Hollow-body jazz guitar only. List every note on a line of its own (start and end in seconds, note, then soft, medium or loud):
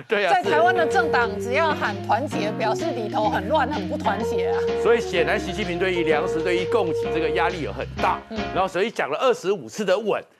0.76 1.35 G#3 medium
0.76 1.35 C#4 medium
0.76 1.36 F4 medium
1.70 1.84 F3 medium
1.70 1.84 B3 medium
1.70 1.84 D#4 medium
2.32 2.60 F#3 medium
2.32 2.60 A#3 medium
2.32 2.61 D#4 medium
4.05 4.19 G#3 medium
4.05 4.19 C#4 medium
4.05 4.20 F4 medium
4.68 4.96 G#3 medium
4.68 4.96 C#4 medium
4.68 4.96 F4 medium
5.16 5.44 G#3 medium
5.16 5.44 C#4 medium
5.16 5.44 F4 medium
6.11 6.38 G#3 medium
6.11 6.38 C#4 medium
6.11 6.39 F4 medium
7.05 7.32 G#3 soft
7.05 7.32 C#4 medium
7.05 7.33 F4 medium
7.99 8.17 G#3 medium
7.99 8.17 C#4 medium
7.99 8.17 F4 medium
8.38 8.58 G#3 medium
8.38 8.58 C#4 medium
8.38 8.59 F4 medium